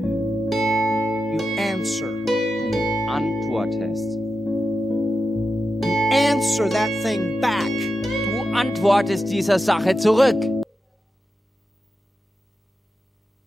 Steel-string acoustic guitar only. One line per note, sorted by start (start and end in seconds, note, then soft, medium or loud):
0.52 1.34 A4 medium
1.39 2.27 C#5 medium
2.27 2.72 B4 medium
2.73 3.67 A4 medium
5.83 6.66 A4 medium
6.71 7.59 C#5 medium
7.60 8.03 C#5 medium
8.04 9.18 C#5 medium
9.18 9.76 B4 medium